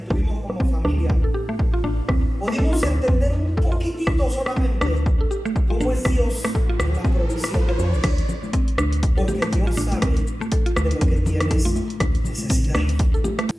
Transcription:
0.10 D2 D4, kick, cross-stick
0.36 shaker
0.50 cross-stick
0.60 C4, kick
0.85 D2 D4, cross-stick
1.10 kick
1.24 A4
1.34 G4
1.49 A3
1.59 kick
1.74 F4
1.84 A1 D4, shaker
1.99 shaker
2.09 D2 C4, kick, cross-stick
2.34 shaker
2.48 A3, cross-stick, shaker
2.58 A4, kick
2.73 F4
2.83 D2, cross-stick, shaker
2.98 shaker
3.08 F2 C4, kick
3.33 shaker
3.48 shaker
3.57 A4, kick, shaker
3.72 F4
3.82 shaker
3.97 shaker
4.07 D2 D4, kick, cross-stick, riser, shaker
4.32 shaker
4.46 cross-stick, shaker
4.57 C4, kick, shaker
4.81 D2 D4, cross-stick, shaker
4.96 shaker
5.06 kick, shaker
5.21 A4
5.31 G4, shaker
5.45 A3, shaker
5.56 kick, shaker
5.70 F4
5.80 A1 D4, shaker
5.95 shaker
6.05 D2 C4, kick, cross-stick, shaker
6.30 shaker
6.44 A3, cross-stick, shaker
6.55 A4, kick, shaker
6.69 F4
6.80 D2, cross-stick, shaker
6.95 shaker
7.04 C4, kick, shaker
7.30 shaker
7.44 cross-stick, shaker
7.54 A4, kick, shaker
7.69 F4
7.79 F2, shaker
7.94 C2, shaker
8.04 D2 D4, kick, cross-stick, closed hi-hat, crash, low conga, shaker
8.18 closed hi-hat, shaker
8.29 low conga, shaker
8.43 high conga, shaker
8.53 C4, kick, closed hi-hat, shaker
8.68 closed hi-hat
8.78 D2 D4, cross-stick, high conga, shaker
8.93 closed hi-hat, shaker
9.03 kick, closed hi-hat, shaker
9.18 A4, shaker
9.28 G4, high conga, low conga, shaker
9.42 A3, cross-stick, closed hi-hat, high conga, shaker
9.53 kick, closed hi-hat, shaker
9.67 F4, shaker
9.77 A1 D4, shaker
9.92 closed hi-hat, high conga, shaker
10.02 D2 C4, kick, cross-stick, closed hi-hat, low conga, shaker
10.17 closed hi-hat, shaker
10.27 shaker
10.40 A3, high conga, shaker
10.52 A4, kick, closed hi-hat, shaker
10.66 F4, closed hi-hat
10.76 D2, cross-stick, high conga, shaker
10.91 closed hi-hat, shaker
11.01 F2 C4, kick, closed hi-hat, shaker
11.16 shaker
11.26 low conga, shaker
11.40 cross-stick, closed hi-hat, shaker
11.51 A4, kick, closed hi-hat, low conga, shaker
11.65 F4, high conga, shaker
11.76 high conga, shaker
11.90 closed hi-hat, shaker
12.00 D2 D4, kick, cross-stick, closed hi-hat, low conga, shaker
12.15 closed hi-hat, shaker
12.25 low conga, shaker
12.38 high conga, shaker
12.50 C4, kick, closed hi-hat, shaker
12.64 closed hi-hat
12.75 D2 D4, cross-stick, high conga, shaker
12.89 closed hi-hat, shaker
12.99 kick, closed hi-hat, shaker
13.14 A4, shaker
13.24 G4, high conga, low conga, shaker
13.39 A3, cross-stick, closed hi-hat, high conga, shaker

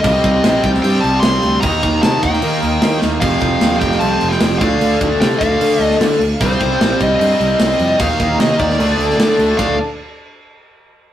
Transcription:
Already playing: F5
0.00 C3 D#5
0.04 C2 G3 C4 G4, kick, crash
0.24 C2, kick, crash
0.44 A#1, snare, crash
0.63 C2 G5, kick, crash
0.74 snare
0.82 G2 G5, crash
1.01 C2 A5, crash
1.20 C2 C6, snare, crash
1.43 D2, crash
1.61 D#2 D#3 A#3 D#4 A#4 F5 A#5, kick, crash
1.65 D#4
1.83 D#2, kick, crash
2.02 C3 A5, snare, crash
2.22 D#2 G5, kick, crash
2.33 snare
2.42 D#3, crash
2.62 D#2, crash
2.82 D#3, snare, crash
3.02 D#2, snare
3.20 F1 F2 C3 F3 F4 C5 F5 G5, kick, crash
3.41 F1, kick, crash
3.61 D#2, snare, crash
3.80 F1 G5, kick, crash
3.91 snare
3.99 C2 A5, crash
4.21 F1, crash
4.29 G5, snare
4.40 F1, snare, crash
4.58 D2 D3 A3 F5, kick, crash
4.63 D4 A4 F5
4.81 D2, crash
5.01 D2, kick, crash
5.21 C3 G5, snare, crash
5.39 D2 F5, kick, crash
5.61 D3, crash
5.80 D2 D#5, crash
5.91 snare
6.01 D3, snare, crash
6.19 D2, crash
6.41 C2 C3 G3 C4 G4 C5, kick, crash
6.61 C2, kick, crash
6.81 A#1, snare, crash
7.01 C2 D#5, kick, crash
7.20 G2 D#5, crash
7.40 C2, crash
7.60 C2, snare, crash
7.79 F2, crash
7.99 D#2 D#3 A#3 D#4 A#4 F5, kick, crash
8.20 D#2, kick, crash
8.38 C3 D#5, snare, crash
8.59 D#2 D5, kick, crash
8.70 snare
8.79 D2 D3 A3 D4 A4 D5, crash
8.98 D2, crash
9.10 snare
9.18 D3, snare, crash
9.39 D2, crash
9.58 D2 D3 A3 D4 A4 F5, kick, crash
9.62 D4 D5

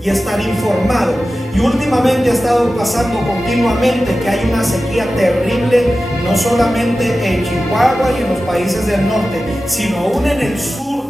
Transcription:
0.09 F1 F2 C3 F3 C4 F4 A4 C5 F5 A5, taiko
0.33 F1 F2 F4 A4
0.45 F2 A4 C5
0.57 F1 F2 A4
0.70 F2 F4 A4
0.81 F1 F2 A4 C5, taiko
1.06 C4 C5
1.17 F2 A4 C5
1.29 F1 F2 A4
1.42 F2 F4 A4
1.53 F1 F2 D4 A4 C5 D5, taiko
1.78 F1 F2 F4 A4
1.90 F2 A4 C5
2.01 F1 F2 C4 C5
2.06 A4
2.13 F2 F4 A4
2.25 F1 F2, taiko
2.29 A4 C5
2.49 A3 A4
2.61 F2 A4 C5
2.73 F1 F2 A4
2.85 F2 F4 A4
2.96 A#1 A#2 F3 A#3 F4 A#4 C#5 F5, taiko
3.21 A#1 F4 A#4, taiko mid
3.33 A#1 A#4 C#5
3.45 A#1 A#4
3.57 A#1
3.61 F4 A#4
3.68 A#1 A#4, taiko
3.73 C#5
3.95 C4 C5
4.05 A#1 A#4 C#5
4.17 A#1 A#4
4.31 A#1 F4 A#4
4.42 A#1 C#4 A#4 C#5, taiko
4.66 A#1 F4 A#4, taiko mid
4.78 A#1 A#4 C#5
4.90 A#1 C4 A#4 C5
5.02 A#1 F4 A#4
5.14 A#1 A#4 C#5, taiko
5.38 A#3 A#4
5.50 A#1 A#4 C#5
5.62 A#1 A#4
5.74 A#1 F4 A#4
5.86 F1 F2 C3 F3 C4 F4 A4 C5 F5, taiko
6.10 F1 F4 A4, taiko mid
6.23 F1 A4 C5
6.34 F1 A4
6.46 F1 F4 A4
6.58 F1 D4 A4 C5 D5, taiko
6.82 C4 C5
6.95 F1 A4 C5
7.07 F1 A4
7.19 F1 F4 A4
7.30 F1 F4 A4 C5 F5, taiko
7.54 F1 F4 A4, taiko mid
7.66 F1 A4 C5
7.78 F1 A4
7.90 F1 F4 A4
8.02 F1 D4 A4 C5 D5, taiko
8.27 C4 C5
8.38 F1 A4 C5
8.50 F1 A4
8.63 F1 F4 A4
8.74 A#1 A#2 F3 C#4 F4 A#4 C#5 F5, taiko
8.97 A#1 F4 A#4, taiko mid
9.09 A#1 A#4 C#5
9.22 A#1 A#4
9.34 A#1 F4 A#4
9.45 A#1 C#4 A#4 C#5, taiko
9.70 A#3 A#4
9.83 A#1 A#4 C#5
9.94 A#1 A#4
10.07 A#1 F4 A#4
10.18 E1 E2 B2 E3 A#3 D4 G#4 A#4 D5 E5, taiko
10.22 D5
10.41 E1 E2 G#4, taiko mid
10.54 E2 G#4 D5
10.66 E1 E2 B3 G#4 B4

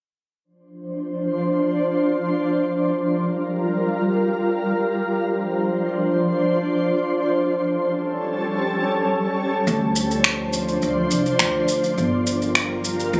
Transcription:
0.44 F3 D4 C5
2.74 G3 F4 A#4
5.05 F3 D4 C5
7.37 G3 C#4 A4
9.66 D2 F3 D4 C5, shaker
9.96 shaker
10.11 shaker
10.24 finger snap, shaker
10.53 shaker
10.68 shaker
10.82 D2, shaker
11.11 C2, shaker
11.26 shaker
11.39 D2, finger snap, shaker
11.68 shaker
11.84 shaker
11.98 G1 G3 F4 A#4, shaker
12.27 shaker
12.42 shaker
12.55 finger snap, shaker
12.84 shaker
13.00 shaker
13.13 D2, shaker

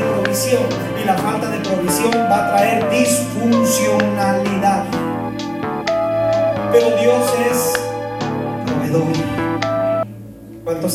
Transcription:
Already playing: D3 E3 F3 A3 C4 D4 E4 C5 D5
0.01 D2
0.24 C4, finger snap
0.71 C2 F3, closed hi-hat
1.14 F3 A3
1.18 D2 D3 C4, kick, closed hi-hat
1.22 D#4
1.29 E3
1.64 D3 C4, closed hi-hat
1.88 D3, kick
2.12 F5, finger snap, closed hi-hat
2.58 D2 C4, closed hi-hat
2.81 D2 D5, kick
3.05 F3 D5, closed hi-hat
3.52 E4 C5, closed hi-hat
3.99 C4, finger snap
4.23 kick
4.46 D2 F3, kick, closed hi-hat
4.88 G#3 B3
4.93 E2 E3 D4 D5 G#5, kick, closed hi-hat
4.97 E4
5.39 D4, closed hi-hat
5.63 D2, kick
5.86 G#4 E5, finger snap, closed hi-hat
6.33 G#2 C4, closed hi-hat
6.51 C#5
6.56 G#2 D4 D5, kick
6.80 B3 D5, closed hi-hat
7.27 E2 G#4 B4, closed hi-hat
7.51 E2
7.74 D4, finger snap
8.19 D2 G#3 B3 D4, closed hi-hat
8.23 E4
8.63 G3 B3
8.67 E2 E3 C4 D4 B4 D5 G5, kick, closed hi-hat
8.72 C#4
8.78 D4
9.14 E3 D4, closed hi-hat
9.38 E3, kick
9.61 G4 E5, finger snap, closed hi-hat

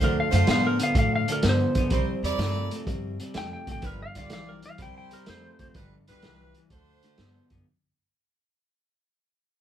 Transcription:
Already playing: D4
0.00 D2 D3 A3 F#4 A#4 C5
0.20 F5
0.31 F#2 D3 A3 D4 F#4 C5, closed hi-hat
0.35 F5
0.47 A2 D3 B3 F5, snare, closed hi-hat
0.67 A#4
0.79 D3 B3 F5, closed hi-hat
0.95 A2 D3 A3 F5, kick, closed hi-hat
1.16 F5
1.28 D3 A3, closed hi-hat
1.32 A#4
1.43 G2 D3 B3, snare, closed hi-hat
1.49 C5
1.75 B1 D3 B3, kick, closed hi-hat
1.90 C2 C3 G3 E4 A#4 C5, kick, closed hi-hat
2.23 E2 C3 G3 E4 A#4 D5, closed hi-hat
2.38 G2 C3 A3, snare, closed hi-hat
2.71 C3 A3, closed hi-hat
2.87 G2 C3 G3, kick, closed hi-hat
3.20 C3 G3, closed hi-hat
3.34 F2 C3 A3 G5, snare, closed hi-hat
3.53 G5
3.67 A1 C3 A3, kick, closed hi-hat
3.72 G5
3.82 G1 G2 D3 F4 G4 B4, kick, closed hi-hat
3.86 A#4
4.02 F5
4.15 B1 G2 D3 F4 G4 D5 F5, closed hi-hat
4.30 B1 G2 E3 F5, snare, closed hi-hat
4.49 A#4
4.62 G2 E3 F5, closed hi-hat
4.78 C2 C3 G3 E4 A#4 C5, kick, closed hi-hat
4.82 G5
4.98 G5
5.11 C3 G3 A#4, closed hi-hat
5.26 F2 C3 A3 C5, snare, closed hi-hat
5.59 E2 C3 A3, kick, closed hi-hat
5.74 G1 G2 D3 F4 G4 B4, kick, closed hi-hat
6.08 B1 G2 D3 F4 G4 B4, closed hi-hat
6.22 C2 G2 E3, snare, closed hi-hat
6.54 G2 E3, closed hi-hat
6.70 D2 D3 A3 D4 F#4 C5, kick, closed hi-hat
7.03 D3 A3, closed hi-hat
7.18 G2 D3 B3, snare, closed hi-hat
7.50 F#2 D3 B3, kick, closed hi-hat

